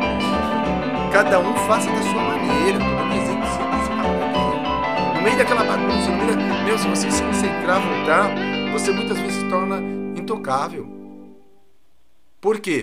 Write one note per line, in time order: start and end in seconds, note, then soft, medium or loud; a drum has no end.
0.00 0.18 C2 medium
0.00 0.18 G2 medium
0.00 0.21 G2 medium
0.00 0.21 D3 medium
0.00 0.18 E3 medium
0.00 0.21 G3 medium
0.00 0.21 B3 medium
0.00 0.20 D4 medium
0.00 0.19 G4 medium
0.00 0.12 D5 loud
0.00 0.13 G5 medium
0.00 0.20 G5 medium
0.00 0.13 B5 loud
0.19 0.31 G2 medium
0.19 0.31 E3 medium
0.19 0.33 G3 soft
0.19 0.34 B3 soft
0.19 0.33 D4 soft
0.19 0.33 G4 medium
0.19 0.27 D5 medium
0.19 1.10 D5 loud
0.19 0.28 G5 medium
0.19 0.28 B5 medium
0.31 0.46 D2 medium
0.31 0.49 D3 medium
0.31 0.52 D3 medium
0.31 0.52 F#3 medium
0.31 0.49 A3 medium
0.31 0.52 C4 medium
0.31 0.51 D4 medium
0.31 0.43 D5 loud
0.31 0.43 F#5 medium
0.31 0.44 A5 loud
0.35 0.50 A4 loud
0.50 0.62 D3 medium
0.50 0.62 A3 medium
0.50 0.64 C4 soft
0.50 0.64 D4 soft
0.50 0.63 A4 medium
0.50 0.58 D5 medium
0.50 0.58 F#5 medium
0.50 0.59 A5 loud
0.50 muted upright bass stroke medium
0.62 0.80 C2 medium
0.62 0.80 D3 loud
0.62 0.82 D3 medium
0.62 0.83 F#3 medium
0.62 0.80 B3 loud
0.62 0.83 C4 medium
0.62 0.82 D4 loud
0.62 0.80 A4 loud
0.62 0.74 D5 medium
0.62 0.75 F#5 medium
0.62 0.75 A5 medium
0.81 0.92 D3 medium
0.81 0.93 B3 medium
0.81 0.95 C4 medium
0.81 0.95 D4 medium
0.81 0.94 A4 medium
0.81 0.89 D5 medium
0.81 0.89 F#5 medium
0.81 0.90 A5 loud
0.93 1.11 B1 medium
0.93 1.11 D3 medium
0.93 1.13 F#3 medium
0.93 1.11 C4 medium
0.93 1.14 C4 medium
0.93 1.14 D4 medium
0.93 1.12 A4 medium
0.93 1.05 D5 medium
0.93 1.05 F#5 medium
0.93 1.05 A5 medium
1.11 1.24 D3 medium
1.11 1.24 C4 medium
1.11 1.26 D4 medium
1.11 1.26 A4 medium
1.11 1.19 D5 medium
1.11 1.20 F#5 medium
1.11 1.20 A5 medium
1.11 muted upright bass stroke medium
1.16 1.26 C4 soft
1.25 1.42 A1 medium
1.25 1.42 D3 medium
1.25 1.44 D3 medium
1.25 1.45 F#3 medium
1.25 1.42 B3 medium
1.25 1.45 C4 medium
1.25 1.45 D4 medium
1.25 1.43 A4 medium
1.25 1.36 D5 loud
1.25 1.36 F#5 loud
1.25 1.37 A5 loud
1.43 1.55 D3 medium
1.43 1.55 B3 medium
1.43 1.57 C4 medium
1.43 1.56 D4 medium
1.43 1.56 A4 medium
1.43 1.51 D5 medium
1.43 1.51 F#5 medium
1.43 1.52 B5 medium
1.55 1.69 G1 medium
1.55 1.72 G2 medium
1.55 1.75 G2 medium
1.55 1.73 D3 loud
1.55 1.75 D3 medium
1.55 1.75 G3 loud
1.55 1.75 B3 medium
1.55 1.74 D4 medium
1.55 1.73 G4 loud
1.55 1.67 D5 loud
1.55 1.67 G5 loud
1.55 1.68 B5 loud
1.73 1.84 G2 medium
1.73 1.85 D3 medium
1.73 1.87 G3 soft
1.73 1.87 B3 soft
1.73 1.87 D4 soft
1.73 1.87 E4 medium
1.73 1.87 G4 medium
1.73 1.81 D5 loud
1.73 1.82 G5 medium
1.73 1.82 B5 loud
1.73 muted upright bass stroke medium
1.85 2.03 G1 medium
1.85 2.03 G2 medium
1.85 2.06 G2 medium
1.85 2.06 D3 medium
1.85 2.03 E3 medium
1.85 2.06 G3 medium
1.85 2.06 B3 medium
1.85 2.06 D4 medium
1.85 2.05 G4 medium
1.85 2.05 A4 medium
1.85 1.98 D5 medium
1.85 1.98 G5 medium
1.85 1.98 B5 medium
2.05 2.16 G2 medium
2.05 2.16 E3 medium
2.05 2.17 G3 soft
2.05 2.18 B3 soft
2.05 2.18 D4 medium
2.05 2.18 G4 medium
2.05 2.17 B4 medium
2.05 2.13 D5 medium
2.05 2.13 G5 medium
2.05 2.14 B5 medium
2.05 muted upright bass stroke medium
2.17 2.34 A1 medium
2.17 2.34 G2 loud
2.17 2.35 F3 loud
2.17 2.37 G3 medium
2.17 2.37 B3 medium
2.17 2.37 D4 medium
2.17 2.36 G4 medium
2.17 2.36 A4 loud
2.17 2.29 D5 medium
2.17 2.29 G5 medium
2.17 2.29 B5 medium
2.36 2.47 G2 medium
2.36 2.47 F3 medium
2.36 2.49 G3 soft
2.36 2.49 B3 medium
2.36 2.50 D4 soft
2.36 2.48 G4 medium
2.36 2.49 G4 medium
2.36 2.44 D5 medium
2.36 2.44 G5 medium
2.36 2.45 B5 medium
2.36 muted upright bass stroke medium
2.48 2.65 B1 medium
2.48 2.65 G2 medium
2.48 2.68 G2 medium
2.48 2.68 D3 medium
2.48 2.65 E3 medium
2.48 2.68 G3 medium
2.48 2.68 B3 medium
2.48 2.67 D4 medium
2.48 2.67 G4 medium
2.48 2.68 B4 loud
2.48 2.60 D5 loud
2.48 2.60 G5 medium
2.48 2.60 B5 loud
2.67 2.78 G2 medium
2.67 2.79 E3 medium
2.67 2.79 G3 soft
2.67 2.81 B3 soft
2.67 2.80 D4 medium
2.67 2.80 G4 medium
2.67 2.75 D5 medium
2.67 2.80 D5 medium
2.67 2.75 G5 medium
2.67 2.75 B5 medium
2.67 muted upright bass stroke medium
2.79 2.93 C2 medium
2.79 2.96 C3 medium
2.79 2.98 C3 medium
2.79 2.97 G3 medium
2.79 2.99 G3 medium
2.79 2.99 C4 medium
2.79 2.99 E4 medium
2.79 2.98 G4 medium
2.79 2.98 C5 medium
2.79 2.90 E5 loud
2.79 2.91 G5 medium
2.79 2.91 C6 loud
2.97 3.10 C3 medium
2.97 3.10 G3 medium
2.97 3.10 C4 soft
2.97 3.11 E4 soft
2.97 3.11 G4 medium
2.97 3.11 B4 medium
2.97 3.05 E5 loud
2.97 3.06 G5 medium
2.97 3.06 C6 loud
3.09 3.27 A1 medium
3.09 3.29 C3 medium
3.09 3.27 C3 medium
3.09 3.29 G3 medium
3.09 3.28 A3 loud
3.09 3.29 C4 medium
3.09 3.29 E4 medium
3.09 3.28 G4 medium
3.09 3.29 C5 loud
3.09 3.21 E5 medium
3.09 3.22 G5 medium
3.09 3.22 C6 medium
3.28 3.40 C3 medium
3.28 3.41 A3 medium
3.28 3.40 C4 soft
3.28 3.41 E4 medium
3.28 3.41 G4 medium
3.28 3.36 E5 medium
3.28 3.36 G5 medium
3.28 3.36 B5 medium
3.28 muted upright bass stroke medium
3.40 3.57 B1 medium
3.40 3.59 C3 medium
3.40 3.60 G3 medium
3.40 3.59 A#3 medium
3.40 3.60 C4 medium
3.40 3.59 E4 medium
3.40 3.58 G4 medium
3.40 3.52 E5 medium
3.40 3.52 G5 medium
3.40 3.53 C6 medium
3.59 3.71 C3 medium
3.59 3.71 A#3 medium
3.59 3.71 C4 medium
3.59 3.72 E4 medium
3.59 3.72 G4 medium
3.59 3.67 E5 medium
3.59 3.67 G5 medium
3.59 3.68 C6 loud
3.71 3.89 C2 medium
3.71 3.90 C3 medium
3.71 3.89 C3 medium
3.71 3.91 G3 medium
3.71 3.89 A3 medium
3.71 3.91 C4 loud
3.71 3.90 E4 medium
3.71 3.89 G4 medium
3.71 3.83 E5 loud
3.71 3.84 G5 loud
3.71 3.84 C6 loud
3.90 4.02 C3 medium
3.90 4.02 A3 medium
3.90 4.03 C4 medium
3.90 4.03 E4 medium
3.90 4.03 G4 medium
3.90 3.98 E5 medium
3.90 3.98 G5 medium
3.90 3.99 C6 medium
4.03 4.16 D2 medium
4.03 4.22 D3 medium
4.03 4.20 D3 medium
4.03 4.22 F#3 loud
4.03 4.20 A3 loud
4.03 4.22 C4 loud
4.03 4.21 D4 loud
4.03 4.20 A4 loud
4.03 4.14 D5 loud
4.03 4.15 F#5 loud
4.03 4.15 A5 loud
4.20 4.33 D3 medium
4.20 4.33 A3 medium
4.20 4.33 C4 medium
4.20 4.33 D4 medium
4.20 4.34 A4 medium
4.20 4.29 D5 loud
4.20 4.29 F#5 loud
4.20 4.29 A5 loud
4.33 4.50 C2 medium
4.33 4.52 D3 medium
4.33 4.50 D3 medium
4.33 4.53 F#3 medium
4.33 4.51 B3 medium
4.33 4.53 C4 medium
4.33 4.52 D4 medium
4.33 4.51 A4 medium
4.33 4.45 D5 medium
4.33 4.45 F#5 medium
4.33 4.53 B5 loud
4.33 4.46 C6 medium
4.51 4.62 D3 medium
4.51 4.64 B3 medium
4.51 4.64 C4 soft
4.51 4.65 D4 medium
4.51 4.65 A4 medium
4.51 4.60 D5 medium
4.51 4.60 F#5 medium
4.51 4.60 A5 medium
4.63 4.82 B1 medium
4.63 4.81 D3 medium
4.63 4.83 F#3 medium
4.63 4.81 C4 loud
4.63 4.84 C4 medium
4.63 4.83 D4 medium
4.63 4.82 A4 medium
4.63 4.76 D5 medium
4.63 4.76 F#5 medium
4.63 4.83 B5 loud
4.63 4.76 C6 medium
4.82 4.93 D3 medium
4.82 4.94 C4 medium
4.82 4.96 C4 soft
4.82 4.96 D4 soft
4.82 4.96 A4 medium
4.82 4.90 D5 medium
4.82 4.96 E5 loud
4.82 4.91 F#5 medium
4.82 4.91 A5 medium
4.95 5.12 A1 medium
4.95 5.11 D3 medium
4.95 5.15 D3 medium
4.95 5.15 F#3 medium
4.95 5.12 B3 medium
4.95 5.15 C4 medium
4.95 5.15 D4 medium
4.95 5.14 A4 medium
4.95 5.07 D5 medium
4.95 5.07 F#5 medium
4.95 5.07 A5 loud
4.95 5.15 A5 medium
5.13 5.25 D3 medium
5.13 5.25 B3 medium
5.13 5.27 D4 soft
5.13 5.27 A4 medium
5.13 5.22 D5 medium
5.13 5.27 E5 loud
5.13 5.22 F#5 medium
5.13 5.23 A5 medium
5.13 muted upright bass stroke medium
5.18 5.28 C4 soft
5.26 5.62 G1 medium
5.26 5.43 G2 medium
5.26 5.46 G2 medium
5.26 5.44 D3 medium
5.26 5.46 D3 medium
5.26 5.46 G3 medium
5.26 5.46 B3 medium
5.26 5.45 D4 medium
5.26 5.44 G4 medium
5.26 5.48 B4 loud
5.26 5.38 D5 medium
5.26 5.38 G5 medium
5.26 5.38 B5 loud
5.44 5.56 G2 medium
5.44 5.56 D3 medium
5.44 5.57 G3 soft
5.44 5.58 B3 medium
5.44 5.58 D4 medium
5.44 5.58 G4 medium
5.44 5.52 D5 loud
5.44 5.59 D5 medium
5.44 5.53 G5 medium
5.44 5.53 B5 loud
5.57 5.74 G2 medium
5.57 5.76 G2 medium
5.57 5.76 D3 medium
5.57 5.75 E3 loud
5.57 5.77 G3 medium
5.57 5.76 B3 medium
5.57 5.75 D4 medium
5.57 5.74 G4 medium
5.57 5.77 B4 loud
5.57 5.69 D5 medium
5.57 5.69 G5 medium
5.57 5.70 B5 medium
5.75 5.87 G2 medium
5.75 5.88 E3 medium
5.75 5.87 G3 soft
5.75 5.88 B3 medium
5.75 5.88 D4 medium
5.75 5.88 G4 medium
5.75 5.90 G4 medium
5.75 5.83 D5 medium
5.75 5.83 G5 medium
5.75 5.84 B5 medium
5.75 muted upright bass stroke medium
5.87 6.24 D2 medium
5.87 6.05 G2 medium
5.87 6.05 F3 loud
5.87 6.07 G3 medium
5.87 6.06 B3 medium
5.87 6.06 D4 medium
5.87 6.04 G4 medium
5.87 6.07 A4 medium
5.87 5.99 D5 medium
5.87 6.00 G5 medium
5.87 6.00 B5 medium
6.06 6.17 G2 medium
6.06 6.18 F3 medium
6.06 6.19 G3 soft
6.06 6.19 B3 soft
6.06 6.19 D4 soft
6.06 6.19 G4 soft
6.06 6.19 G4 medium
6.06 6.14 D5 medium
6.06 6.14 G5 medium
6.06 6.15 B5 medium
6.18 6.36 G2 medium
6.18 6.38 G2 medium
6.18 6.38 D3 medium
6.18 6.36 E3 medium
6.18 6.38 G3 medium
6.18 6.37 B3 medium
6.18 6.38 D4 medium
6.18 6.37 D4 medium
6.18 6.36 G4 medium
6.18 6.30 D5 medium
6.18 6.30 G5 medium
6.18 6.31 B5 loud
6.36 6.49 G2 medium
6.36 6.49 E3 medium
6.36 6.48 G3 soft
6.36 6.49 B3 soft
6.36 6.49 D4 soft
6.36 6.49 G4 medium
6.36 6.52 G4 loud
6.36 6.45 D5 medium
6.36 6.45 G5 medium
6.36 6.46 A5 medium
6.36 muted upright bass stroke medium
6.49 6.86 G1 loud
6.49 6.69 G2 medium
6.49 6.67 G2 medium
6.49 6.68 D3 medium
6.49 6.67 D3 medium
6.49 6.69 G3 medium
6.49 6.69 B3 medium
6.49 6.68 D4 medium
6.49 6.68 F4 medium
6.49 6.67 G4 medium
6.49 6.61 D5 medium
6.49 6.69 D5 loud
6.49 6.62 G5 medium
6.49 6.62 B5 loud
6.68 6.80 G2 medium
6.68 6.80 D3 medium
6.68 6.80 G3 soft
6.68 6.80 B3 soft
6.68 6.81 D4 soft
6.68 6.81 F4 medium
6.68 6.81 G4 medium
6.68 6.76 D5 medium
6.68 6.82 D5 medium
6.68 6.76 G5 medium
6.68 6.77 B5 medium
6.80 6.98 G2 medium
6.80 6.98 E3 medium
6.80 7.00 G3 medium
6.80 7.00 B3 medium
6.80 7.00 D4 medium
6.80 6.99 D4 medium
6.80 6.99 G4 medium
6.80 7.00 A#4 medium
6.80 6.92 D5 medium
6.80 6.92 G5 medium
6.80 6.93 D6 medium
6.99 7.11 G2 medium
6.99 7.11 D3 medium
6.99 7.12 G3 soft
6.99 7.12 B3 soft
6.99 7.13 D4 soft
6.99 7.13 D4 medium
6.99 7.12 G4 medium
6.99 7.12 A#4 medium
6.99 7.07 D5 medium
6.99 7.07 G5 medium
6.99 7.08 A5 medium
6.99 muted upright bass stroke medium
7.11 7.48 D2 medium
7.11 7.29 G2 medium
7.11 7.31 G2 medium
7.11 7.29 D3 medium
7.11 7.31 D3 medium
7.11 7.32 G3 medium
7.11 7.29 B3 medium
7.11 7.31 B3 medium
7.11 7.31 D4 medium
7.11 7.30 G4 medium
7.11 7.23 D5 medium
7.11 7.23 G5 medium
7.11 7.24 B5 loud
7.30 7.42 G2 medium
7.30 7.42 D3 medium
7.30 7.43 G3 soft
7.30 7.42 B3 medium
7.30 7.43 B3 soft
7.30 7.44 D4 soft
7.30 7.43 G4 medium
7.30 7.38 D5 medium
7.30 7.38 G5 medium
7.30 7.39 B5 medium
7.42 7.60 G2 medium
7.42 7.60 E3 loud
7.42 7.62 G3 medium
7.42 7.63 B3 medium
7.42 7.62 D4 medium
7.42 7.62 G4 loud
7.42 7.54 D5 medium
7.42 7.54 G5 medium
7.42 7.54 B5 medium
7.46 7.61 G4 medium
7.61 7.71 G2 medium
7.61 7.73 D3 medium
7.61 7.76 G3 soft
7.61 7.76 B3 soft
7.61 7.75 D4 soft
7.61 7.75 G4 medium
7.61 7.69 D5 medium
7.61 7.69 G5 medium
7.61 7.70 B5 medium
7.61 muted upright bass stroke medium
7.71 11.22 G2 medium
7.71 11.22 G2 loud
7.71 11.24 D3 medium
7.71 11.24 G3 loud
7.71 11.13 D5 medium
7.71 11.16 G5 medium
7.75 11.18 G1 medium
7.75 11.25 D3 medium
7.75 11.28 G3 medium
7.75 11.26 B3 loud
7.75 11.26 D4 loud
7.75 11.19 B5 medium
7.80 11.30 B3 medium
7.80 11.33 D4 loud
7.84 11.34 G4 medium
7.92 8.03 G4 medium
8.04 8.23 A#4 medium
8.23 8.35 F4 medium
8.36 8.54 G4 medium
8.53 8.66 A#4 medium
8.66 8.85 F4 medium
8.85 8.97 G4 medium
8.97 9.15 A#4 medium
9.15 9.28 F4 medium
9.29 11.68 G4 medium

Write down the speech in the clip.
Pronto. Cada um faça da sua maneira. Eu estou dando um exemplo simples e rápido aqui. No meio daquela bagunça, no meio da. Meu, se você se concentrar, voltar, você muitas vezes se torna intocável. Por quê?